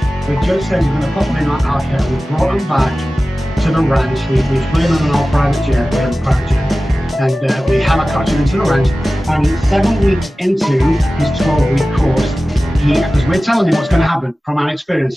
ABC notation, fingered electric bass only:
X:1
M:4/4
L:1/16
Q:1/4=153
K:Em
V:1 name="Fingered electric bass" clef=bass
F,,,4 G,,, z A,,,6 B,,,4 | E,,,4 E,,,2 z2 B,,,2 z2 ^D,,4 | F,,,4 ^G,,, z A,,,6 F,,,4 | E,,,4 F,,,2 A,,,4 E,,,2 G,,,2 E,,,2 |
E,,,2 G,,,4 E,,,2 z6 A,,,2 | E,,,4 F,,,2 A,,,4 E,,,2 G,,,2 E,,,2 | E,,,2 G,,,4 E,,,2 z6 A,,,2 | E,,,4 F,,,2 A,,,4 E,,,2 G,,,2 E,,,2 |
E,,,2 G,,,4 E,,,2 z6 A,,,2 |]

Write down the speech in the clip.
The judge says you're going to put him in our care. We brought him back to the ranch. We, we flew him in on our private jet. We have a private jet and uh, we helicopter him into the ranch. And seven weeks into his 12 week course, he because we're telling him what's going to happen from our experience.